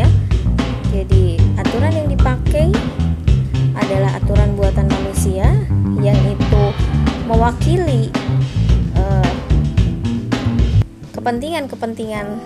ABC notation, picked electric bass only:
X:1
M:4/4
L:1/16
Q:1/4=111
K:C
V:1 name="Picked electric bass" clef=bass
G,,, z2 _B,,, z2 =B,,, z G,,, z G,, z2 G,, z B,,, | C,, z2 D,, z2 E,, z C,, z C, z2 C, z _B,,, | C,, z2 D,, z2 E,, z C,, z G,, G,, C, C,, z _B,,, | C,, z2 D,, z2 E,, z C,, z C, z2 C, z A,,, |
_B,,, z2 C,, z2 D,, z B,,, z _B,, z2 B,, z _A,,, |]